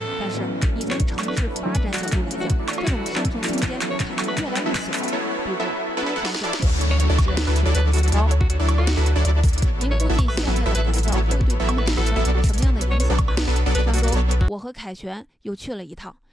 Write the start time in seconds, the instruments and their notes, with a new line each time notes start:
Already playing: felt piano A2 E3 F#3 B3 C#4, ambient pad A2 F#3 B3 C#4, alto saxophone A4, noise sweep
0.33 felt piano A2 E3 F#3 B3 C#4
0.61 sub bass D2, felt piano E3 F#3 A3, supersaw synth F#3 D4 E4 A4 C#5, ambient pad F#4 E5 C#6, kick, clap, closed hi-hat, riser
0.81 closed hi-hat
0.89 felt piano E3 F#3 A3 B3, alto saxophone C#5, clap
1.00 alto saxophone C#5, kick, closed hi-hat
1.09 sub bass D2, supersaw synth F#3 D4 E4 A4 D5
1.19 clap, closed hi-hat, high woodblock
1.23 closed hi-hat
1.28 alto saxophone B4, high woodblock
1.37 alto saxophone B4, kick, clap, closed hi-hat
1.47 sub bass D2, supersaw synth F#3 D4 E4 A4 B4
1.56 closed hi-hat
1.64 sub bass D2, felt piano E3 F#3 A3, supersaw synth F#3 D4 E4 A4 D5
1.75 sub bass D2, supersaw synth F#3 D4 E4 D5, alto saxophone B4, kick, closed hi-hat
1.93 alto saxophone F#4, clap, open hi-hat
1.98 closed hi-hat
2.03 alto saxophone F#4, closed hi-hat
2.08 felt piano E3, closed hi-hat
2.12 sub bass D2, felt piano F#3 A3 C#4, supersaw synth F#3 D4 E4 A4 C#5, kick, clap, closed hi-hat
2.31 closed hi-hat
2.39 felt piano E3 F#3 A3, alto saxophone F#4
2.50 alto saxophone F#4, kick, closed hi-hat
2.59 sub bass D2, supersaw synth F#3 D4 E4 A4 D5
2.68 clap, closed hi-hat, high woodblock
2.73 closed hi-hat
2.78 alto saxophone F#4, high woodblock
2.87 kick, clap, closed hi-hat
2.97 sub bass D2, supersaw synth F#3 D4 E4 A4 B4
3.06 closed hi-hat
3.16 sub bass D2, supersaw synth F#3 D4 E4 A4 D5, clap
3.25 sub bass D2, supersaw synth F#3 D4 E4 A4, kick, closed hi-hat
3.43 felt piano E3 F#3 A3 C#4, clap, open hi-hat
3.48 closed hi-hat
3.53 closed hi-hat
3.58 felt piano E3, closed hi-hat
3.62 sub bass A1, supersaw synth F#3 B3 E4 A4 C#5, felt piano B3, ambient pad B4 A5, kick, clap, closed hi-hat
3.81 clap, closed hi-hat
3.89 felt piano E3 F#3 B3, alto saxophone C#5
3.93 felt piano C#4
4.00 alto saxophone C#5, kick, clap, closed hi-hat
4.09 sub bass A1, supersaw synth F#3 B3 E4 A4 E5
4.19 clap, closed hi-hat, high woodblock
4.24 closed hi-hat
4.28 alto saxophone B4, high woodblock
4.37 alto saxophone B4, kick, clap, closed hi-hat
4.47 sub bass A1, supersaw synth F#3 B3 E4 A4 B4
4.56 clap, closed hi-hat
4.64 felt piano E3 F#3 B3, supersaw synth F#3 B3 E4 A4 E5
4.68 felt piano C#4
4.75 supersaw synth F#3 B3 E4 A4 E5, alto saxophone B4, kick, clap, closed hi-hat
4.94 clap, open hi-hat
4.99 closed hi-hat
5.03 closed hi-hat
5.08 closed hi-hat
5.13 supersaw synth F#3 B3 E4 A4 C#5
5.60 supersaw synth F#3 B3 E4 A4 E5
5.97 supersaw synth F#3 B3 E4 A4 B4
6.06 supersaw synth F#3 B3 E4 A4 B4
6.16 supersaw synth F#3 B3 E4 A4 F#5
6.25 snare
6.34 snare
6.44 supersaw synth F#3 D4 E4 A4 D5
6.53 snare
6.62 sub bass D2, supersaw synth F#3 D4 E4 A4 C#5, synth arpeggio sound F#4, kick, closed hi-hat, crash, downlifter
6.81 synth arpeggio sound C#5, closed hi-hat
6.91 alto saxophone C#5
7.00 synth arpeggio sound C#5, alto saxophone C#5, closed hi-hat
7.09 sub bass D2, supersaw synth F#3 D4 E4 A4 D5, synth arpeggio sound C#5
7.19 kick, closed hi-hat, high woodblock
7.28 synth arpeggio sound A4, alto saxophone B4, high woodblock
7.37 alto saxophone B4, snare, closed hi-hat
7.47 sub bass D2, supersaw synth F#3 D4 E4 A4 B4, synth arpeggio sound F#4
7.56 closed hi-hat
7.66 sub bass D2, supersaw synth F#3 D4 E4 A4 D5, synth arpeggio sound C#5
7.75 sub bass D2, supersaw synth F#3 D4 E4 A4 D5, alto saxophone B4, synth arpeggio sound C#5, closed hi-hat
7.93 alto saxophone F#4, synth arpeggio sound A4, open hi-hat
7.98 closed hi-hat
8.03 alto saxophone F#4, closed hi-hat
8.08 closed hi-hat
8.12 sub bass D2, supersaw synth F#3 D4 E4 A4 C#5, synth arpeggio sound F#4, closed hi-hat
8.31 synth arpeggio sound C#5, closed hi-hat
8.41 alto saxophone F#4, kick
8.50 alto saxophone F#4, synth arpeggio sound C#5, closed hi-hat
8.59 sub bass D2, supersaw synth F#3 D4 E4 A4 D5, synth arpeggio sound C#5
8.69 closed hi-hat, high woodblock
8.78 alto saxophone F#4, synth arpeggio sound A4, high woodblock
8.87 snare, closed hi-hat
8.97 sub bass D2, supersaw synth F#3 D4 E4 A4 B4, synth arpeggio sound F#4
9.06 closed hi-hat
9.16 sub bass D2, supersaw synth F#3 D4 E4 A4 D5, synth arpeggio sound C#5
9.25 sub bass D2, supersaw synth F#3 D4 E4 A4 D5, synth arpeggio sound C#5, closed hi-hat
9.44 synth arpeggio sound A4, kick, open hi-hat
9.48 closed hi-hat
9.53 closed hi-hat
9.58 closed hi-hat
9.62 sub bass A1, supersaw synth F#3 B3 E4 A4 C#5, synth arpeggio sound F#4, kick, closed hi-hat
9.81 synth arpeggio sound B4, closed hi-hat
9.91 alto saxophone C#5
10.00 synth arpeggio sound B4, alto saxophone C#5, closed hi-hat
10.09 sub bass A1, supersaw synth F#3 B3 E4 A4 E5, synth arpeggio sound B4
10.19 kick, closed hi-hat, high woodblock
10.28 synth arpeggio sound A4, alto saxophone B4, high woodblock
10.37 alto saxophone B4, snare, closed hi-hat
10.47 sub bass A1, supersaw synth F#3 B3 E4 A4 B4, synth arpeggio sound F#4
10.56 closed hi-hat
10.66 sub bass A1, supersaw synth F#3 B3 E4 A4 E5, synth arpeggio sound B4
10.75 sub bass A1, supersaw synth F#3 B3 E4 A4 E5, alto saxophone B4, synth arpeggio sound B4, closed hi-hat
10.94 synth arpeggio sound A4, open hi-hat
10.98 closed hi-hat
11.03 closed hi-hat
11.08 closed hi-hat
11.12 sub bass A1, supersaw synth F#3 B3 E4 A4 C#5, synth arpeggio sound F#4, closed hi-hat
11.31 synth arpeggio sound B4, closed hi-hat
11.41 kick
11.50 synth arpeggio sound B4, closed hi-hat
11.59 sub bass A1, supersaw synth F#3 B3 E4 A4 E5, synth arpeggio sound B4
11.69 closed hi-hat, high woodblock
11.78 synth arpeggio sound A4, alto saxophone B4, high woodblock
11.87 snare, closed hi-hat
11.97 sub bass A1, supersaw synth F#3 B3 E4 A4 B4, synth arpeggio sound F#4, alto saxophone A4
12.06 closed hi-hat
12.16 sub bass A1, supersaw synth F#3 B3 E4 A4 E5, synth arpeggio sound B4
12.25 sub bass B1, supersaw synth F#3 B3 D4 A4 D5, closed hi-hat
12.35 synth arpeggio sound F#4
12.44 kick, open hi-hat
12.49 closed hi-hat
12.53 synth arpeggio sound C#5, closed hi-hat
12.58 closed hi-hat
12.62 sub bass B1, supersaw synth F#3 B3 D4 A4 C#5, synth arpeggio sound F#4, kick, closed hi-hat
12.81 synth arpeggio sound B4, closed hi-hat
12.91 alto saxophone C#5
13.00 synth arpeggio sound B4, alto saxophone C#5, closed hi-hat
13.10 sub bass B1, supersaw synth F#3 B3 D4 A4 D5, synth arpeggio sound B4
13.19 kick, closed hi-hat, high woodblock
13.28 synth arpeggio sound A4, alto saxophone B4, high woodblock
13.37 alto saxophone B4, snare, closed hi-hat
13.47 sub bass B1, supersaw synth F#3 B3 D4 A4 B4, synth arpeggio sound F#4
13.56 closed hi-hat
13.66 sub bass B1, supersaw synth F#3 B3 D4 A4 D5, synth arpeggio sound A4
13.75 sub bass B1, supersaw synth F#3 B3 D4 A4 D5, alto saxophone B4, synth arpeggio sound B4, closed hi-hat
13.94 alto saxophone F#4, synth arpeggio sound A4, open hi-hat
13.98 closed hi-hat
14.03 alto saxophone F#4, closed hi-hat
14.08 closed hi-hat
14.12 sub bass B1, supersaw synth F#3 B3 D4 A4 C#5, synth arpeggio sound F#4, closed hi-hat
14.31 synth arpeggio sound B4, closed hi-hat
14.41 alto saxophone F#4, kick